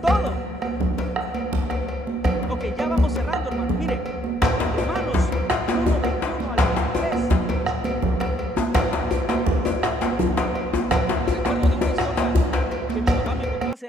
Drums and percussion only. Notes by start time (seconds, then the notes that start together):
0.08 bombo rim, bombo low, cowbell, low conga, djembe bass
0.26 bombo rim, djembe slap, djembe tone
0.45 djembe slap
0.62 bombo rim, cowbell, high conga
0.80 bombo low, djembe slap, djembe bass, low conga
0.98 cowbell, djembe slap, djembe tone
1.16 bombo rim, djembe slap
1.34 cowbell, high conga
1.52 bombo rim, bombo low, djembe slap, low conga, djembe bass
1.70 bombo rim, cowbell, djembe slap, djembe tone
1.89 bombo rim, cowbell
2.07 djembe slap, high conga
2.24 bombo rim, bombo low, cowbell, djembe bass, low conga
2.43 djembe slap, djembe tone
2.61 cowbell, djembe slap
2.79 bombo rim, cowbell, high conga
2.97 bombo rim, bombo low, djembe bass, low conga
3.15 cowbell, djembe slap, high conga, djembe tone
3.33 bombo rim, djembe slap, high conga
3.52 bombo rim, cowbell, high conga
3.69 bombo low, low conga, djembe bass
3.88 bombo rim, cowbell, djembe slap, djembe tone
4.06 bombo rim, cowbell, high conga
4.24 bombo rim, djembe slap, high conga
4.42 bombo rim, bombo low, cowbell, djembe slap, low conga, djembe bass, shekere
4.60 bombo rim, djembe slap, djembe tone
4.78 cowbell, djembe slap, djembe tone
4.96 bombo rim, cowbell, high conga
5.14 bombo low, djembe slap, low conga, djembe bass
5.32 cowbell, djembe slap, djembe tone, shekere
5.50 bombo rim, djembe slap, shekere
5.68 cowbell, djembe slap, high conga, shekere
5.86 bombo rim, bombo low, djembe slap, djembe tone, djembe bass, low conga
6.04 bombo rim, cowbell, djembe slap, djembe tone
6.22 bombo rim, cowbell, djembe slap
6.40 djembe slap, high conga, shekere
6.58 bombo rim, bombo low, cowbell, djembe slap, low conga, djembe bass, shekere
6.76 bombo rim, djembe slap, djembe tone
6.95 cowbell, djembe slap, djembe tone
7.12 bombo rim, cowbell, high conga
7.30 bombo low, djembe slap, low conga, djembe bass
7.49 cowbell, djembe slap, djembe tone, shekere
7.66 bombo rim, djembe slap, shekere
7.84 cowbell, high conga, shekere
8.02 bombo rim, bombo low, djembe slap, low conga, djembe bass
8.20 bombo rim, cowbell, djembe slap, djembe tone
8.39 bombo rim, cowbell
8.56 djembe slap, high conga, djembe tone, shekere
8.74 bombo rim, bombo low, cowbell, djembe slap, low conga, djembe bass, shekere
8.93 bombo rim, djembe slap, djembe tone
9.11 cowbell, djembe bass
9.29 bombo rim, cowbell, djembe slap, high conga
9.46 bombo low, djembe slap, low conga, djembe bass
9.65 cowbell, djembe tone, shekere
9.83 bombo rim, djembe slap, shekere
10.01 cowbell, djembe slap, high conga, shekere
10.19 bombo rim, djembe slap, low conga, djembe bass
10.37 bombo rim, cowbell, djembe slap, djembe tone
10.55 bombo rim, cowbell
10.73 djembe slap, high conga, djembe tone, shekere
10.91 bombo rim, bombo low, cowbell, djembe slap, high conga, low conga, djembe bass, shekere
11.09 bombo rim, djembe slap, djembe tone, high conga, shekere
11.27 bombo rim, cowbell, high conga, djembe bass, shekere
11.45 bombo rim, cowbell, djembe slap, high conga
11.63 bombo rim, bombo low, high conga, low conga, djembe bass
11.81 cowbell, djembe slap, high conga, djembe tone
11.98 bombo rim, djembe slap, high conga, shekere
12.17 cowbell, djembe slap, high conga, shekere
12.35 bombo low, high conga, djembe bass, low conga, shekere
12.53 bombo rim, cowbell, djembe slap, high conga, djembe bass, shekere
12.71 cowbell, djembe slap, shekere
12.89 bombo rim, djembe slap, high conga, shekere
13.07 bombo rim, bombo low, cowbell, djembe bass, low conga, shekere
13.25 bombo rim, djembe slap, djembe tone
13.44 cowbell, djembe slap
13.61 bombo rim, cowbell, high conga